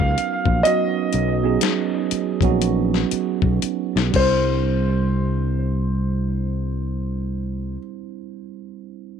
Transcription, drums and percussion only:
0.00 kick medium
0.18 closed hi-hat medium
0.46 kick medium
0.65 closed hi-hat medium
1.13 closed hi-hat soft
1.61 snare medium
1.61 closed hi-hat medium
2.11 closed hi-hat medium
2.41 kick medium
2.41 closed hi-hat soft
2.62 closed hi-hat medium
2.94 snare soft
3.11 closed hi-hat medium
3.42 kick medium
3.62 closed hi-hat medium
3.97 snare soft
4.14 kick medium
4.14 crash medium

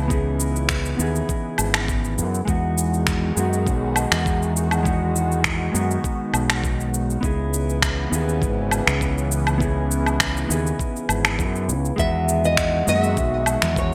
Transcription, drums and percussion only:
0.10 kick loud
0.10 shaker soft
0.40 shaker medium
0.56 shaker soft
0.69 finger snap medium
0.69 kick loud
0.69 shaker soft
0.85 shaker soft
1.00 shaker medium
1.16 shaker soft
1.29 kick loud
1.29 shaker soft
1.58 low woodblock medium
1.58 shaker medium
1.74 finger snap medium
1.74 low woodblock medium
1.74 shaker soft
1.88 kick loud
1.88 shaker soft
2.05 shaker soft
2.18 shaker medium
2.34 shaker soft
2.48 kick loud
2.48 shaker soft
2.78 shaker medium
2.94 shaker soft
3.07 finger snap medium
3.07 kick loud
3.07 shaker soft
3.37 shaker medium
3.53 shaker soft
3.67 kick loud
3.67 shaker soft
3.96 low woodblock medium
3.96 shaker medium
4.12 finger snap medium
4.12 shaker soft
4.26 kick loud
4.26 shaker soft
4.42 shaker soft
4.57 shaker medium
4.71 low woodblock medium
4.71 shaker soft
4.85 kick loud
4.85 shaker soft
5.16 shaker medium
5.32 shaker soft
5.44 finger snap medium
5.44 kick loud
5.44 shaker soft
5.75 shaker medium
5.91 shaker soft
6.04 kick medium
6.04 shaker soft
6.34 low woodblock medium
6.34 shaker medium
6.50 finger snap medium
6.50 low woodblock medium
6.50 shaker soft
6.64 kick loud
6.64 shaker soft
6.80 shaker soft
6.94 shaker medium
7.10 shaker soft
7.23 kick loud
7.23 shaker soft
7.54 shaker medium
7.70 shaker soft
7.82 finger snap medium
7.82 kick loud
7.82 shaker soft
8.13 shaker medium
8.29 shaker soft
8.42 kick medium
8.42 shaker soft
8.71 low woodblock medium
8.71 shaker medium
8.87 finger snap medium
8.87 shaker soft
9.01 kick loud
9.01 shaker soft
9.18 shaker soft
9.32 shaker medium
9.47 low woodblock medium
9.47 shaker soft
9.60 kick loud
9.60 shaker soft
9.91 shaker medium
10.06 low woodblock medium
10.06 shaker soft
10.20 finger snap medium
10.20 kick loud
10.20 shaker soft
10.37 shaker soft
10.51 shaker medium
10.67 shaker soft
10.79 kick medium
10.79 shaker soft
10.96 shaker soft
11.09 low woodblock medium
11.09 shaker medium
11.25 finger snap medium
11.25 low woodblock medium
11.25 shaker soft
11.39 kick loud
11.39 shaker soft
11.56 shaker soft
11.69 shaker medium
11.85 shaker soft
11.98 kick loud
11.98 shaker soft
12.29 shaker medium
12.44 shaker soft
12.57 finger snap medium
12.57 kick loud
12.57 shaker soft
12.87 high conga medium
12.87 shaker medium
13.03 high conga medium
13.03 shaker soft
13.17 kick loud
13.17 shaker soft
13.46 low woodblock medium
13.46 shaker medium
13.62 finger snap medium
13.62 low conga medium
13.62 shaker soft
13.76 kick loud
13.76 shaker soft

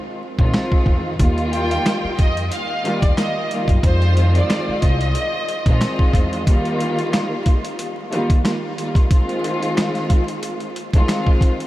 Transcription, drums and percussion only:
0.39 kick loud
0.53 cross-stick medium
0.53 snare loud
0.72 kick medium
0.86 kick medium
1.19 kick loud
1.19 closed hi-hat medium
1.38 closed hi-hat soft
1.53 closed hi-hat medium
1.71 closed hi-hat medium
1.86 cross-stick medium
1.86 snare loud
1.86 closed hi-hat medium
2.19 kick medium
2.19 closed hi-hat medium
2.37 closed hi-hat medium
2.52 closed hi-hat loud
2.85 closed hi-hat medium
3.02 kick loud
3.02 closed hi-hat medium
3.17 cross-stick medium
3.17 snare loud
3.17 closed hi-hat loud
3.51 closed hi-hat medium
3.68 kick loud
3.68 closed hi-hat medium
3.83 kick loud
3.83 closed hi-hat medium
4.02 closed hi-hat soft
4.17 closed hi-hat medium
4.35 closed hi-hat medium
4.50 cross-stick medium
4.50 snare loud
4.50 closed hi-hat medium
4.82 kick medium
4.82 closed hi-hat medium
5.01 closed hi-hat medium
5.15 closed hi-hat loud
5.49 closed hi-hat medium
5.66 kick medium
5.66 closed hi-hat medium
5.81 cross-stick medium
5.81 snare loud
5.81 closed hi-hat loud
5.99 kick medium
6.13 kick medium
6.13 closed hi-hat medium
6.33 closed hi-hat soft
6.47 kick loud
6.47 closed hi-hat loud
6.65 closed hi-hat soft
6.80 closed hi-hat medium
6.99 closed hi-hat medium
7.13 cross-stick medium
7.13 snare loud
7.13 closed hi-hat medium
7.46 kick medium
7.46 closed hi-hat medium
7.65 closed hi-hat medium
7.79 closed hi-hat loud
8.12 closed hi-hat medium
8.30 kick medium
8.30 closed hi-hat medium
8.45 cross-stick medium
8.45 snare loud
8.45 closed hi-hat loud
8.78 closed hi-hat medium
8.95 kick loud
8.95 closed hi-hat soft
9.11 kick loud
9.11 closed hi-hat medium
9.29 closed hi-hat soft
9.44 closed hi-hat medium
9.62 closed hi-hat medium
9.77 cross-stick medium
9.77 snare loud
9.77 closed hi-hat medium
9.95 snare soft
9.95 closed hi-hat soft
10.10 kick medium
10.10 closed hi-hat medium
10.28 closed hi-hat medium
10.43 closed hi-hat loud
10.60 closed hi-hat soft
10.76 closed hi-hat medium
10.94 kick medium
10.94 closed hi-hat medium
11.08 cross-stick medium
11.08 snare loud
11.08 closed hi-hat loud
11.27 kick medium
11.41 kick medium
11.41 closed hi-hat medium
11.60 closed hi-hat medium

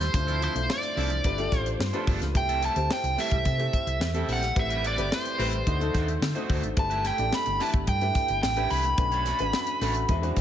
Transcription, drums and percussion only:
0.01 snare soft
0.01 closed hi-hat medium
0.14 kick loud
0.14 closed hi-hat loud
0.28 closed hi-hat medium
0.42 closed hi-hat medium
0.56 closed hi-hat medium
0.70 snare loud
0.83 closed hi-hat medium
0.97 open hi-hat medium
1.10 closed hi-hat medium
1.24 kick medium
1.24 closed hi-hat medium
1.38 closed hi-hat soft
1.52 kick medium
1.52 snare soft
1.52 closed hi-hat medium
1.66 closed hi-hat medium
1.80 snare loud
1.93 closed hi-hat soft
2.07 kick loud
2.07 open hi-hat medium
2.22 snare soft
2.22 closed hi-hat medium
2.35 kick loud
2.35 closed hi-hat medium
2.49 closed hi-hat medium
2.63 closed hi-hat medium
2.76 closed hi-hat medium
2.91 snare loud
3.04 closed hi-hat medium
3.18 snare soft
3.18 open hi-hat medium
3.31 kick medium
3.31 closed hi-hat medium
3.45 kick medium
3.45 closed hi-hat loud
3.60 closed hi-hat soft
3.73 kick medium
3.73 closed hi-hat medium
3.87 closed hi-hat medium
4.01 snare loud
4.14 closed hi-hat soft
4.29 open hi-hat medium
4.43 snare soft
4.43 closed hi-hat medium
4.56 kick loud
4.56 closed hi-hat loud
4.70 closed hi-hat medium
4.84 closed hi-hat medium
4.98 closed hi-hat medium
5.12 snare loud
5.25 closed hi-hat medium
5.40 open hi-hat medium
5.53 closed hi-hat medium
5.67 kick medium
5.67 closed hi-hat medium
5.81 closed hi-hat soft
5.95 kick medium
5.95 snare soft
5.95 closed hi-hat medium
6.08 closed hi-hat medium
6.22 snare loud
6.35 closed hi-hat soft
6.50 kick loud
6.50 open hi-hat medium
6.64 closed hi-hat medium
6.77 kick loud
6.77 closed hi-hat loud
6.91 closed hi-hat medium
7.04 snare soft
7.04 closed hi-hat medium
7.18 closed hi-hat medium
7.33 snare loud
7.46 closed hi-hat medium
7.60 snare soft
7.60 open hi-hat medium
7.73 kick loud
7.73 closed hi-hat medium
7.87 kick medium
7.87 closed hi-hat loud
8.01 closed hi-hat soft
8.15 kick medium
8.15 snare soft
8.15 closed hi-hat medium
8.28 closed hi-hat medium
8.43 snare loud
8.56 closed hi-hat soft
8.70 open hi-hat medium
8.85 closed hi-hat medium
8.98 kick loud
8.98 closed hi-hat loud
9.12 closed hi-hat medium
9.26 snare soft
9.26 closed hi-hat medium
9.39 closed hi-hat medium
9.53 snare loud
9.67 closed hi-hat medium
9.81 snare soft
9.81 open hi-hat medium
9.95 closed hi-hat medium
10.09 kick medium
10.09 closed hi-hat medium
10.23 closed hi-hat soft
10.36 kick medium
10.36 snare soft
10.36 closed hi-hat medium

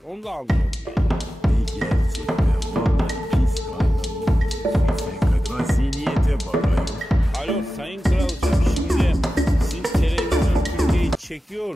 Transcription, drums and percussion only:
0.50 kick loud
0.50 claves medium
0.73 closed hi-hat medium
0.97 kick loud
1.10 low bongo medium
1.20 closed hi-hat medium
1.44 kick loud
1.68 closed hi-hat medium
1.81 low bongo soft
1.81 claves medium
1.91 kick loud
2.15 closed hi-hat medium
2.29 low bongo medium
2.39 kick loud
2.62 closed hi-hat medium
2.76 low bongo medium
2.86 kick loud
2.99 low bongo medium
3.09 closed hi-hat medium
3.09 claves medium
3.33 kick loud
3.57 closed hi-hat medium
3.80 kick loud
4.04 closed hi-hat medium
4.27 kick loud
4.41 claves medium
4.51 closed hi-hat medium
4.75 kick loud
4.88 low bongo medium
4.98 closed hi-hat medium
5.22 kick loud
5.46 closed hi-hat medium
5.59 low bongo medium
5.69 kick loud
5.69 claves medium
5.93 closed hi-hat medium
6.07 low bongo medium
6.16 kick loud
6.40 closed hi-hat medium
6.54 low bongo medium
6.64 kick loud
6.77 low bongo medium
6.87 closed hi-hat medium
7.01 claves medium
7.11 kick loud
7.35 closed hi-hat medium
8.05 kick loud
8.05 claves medium
8.05 shaker medium
8.19 shaker soft
8.29 closed hi-hat medium
8.43 shaker medium
8.53 kick loud
8.53 shaker medium
8.66 low bongo medium
8.66 shaker soft
8.76 closed hi-hat medium
8.90 mid tom medium
8.90 shaker medium
8.99 kick loud
8.99 shaker medium
9.13 shaker soft
9.24 closed hi-hat medium
9.24 low bongo medium
9.37 claves medium
9.37 shaker medium
9.47 kick loud
9.47 shaker medium
9.61 low bongo medium
9.61 shaker soft
9.71 closed hi-hat medium
9.84 cross-stick medium
9.84 shaker medium
9.94 kick loud
9.94 shaker medium
10.08 shaker soft
10.18 cross-stick medium
10.18 closed hi-hat medium
10.31 mid tom medium
10.31 shaker medium
10.42 kick loud
10.42 shaker medium
10.55 low bongo medium
10.55 shaker soft
10.65 closed hi-hat medium
10.65 claves medium
10.79 mid tom medium
10.79 shaker medium
10.89 kick loud
10.89 low bongo medium
10.89 shaker medium
11.03 shaker soft

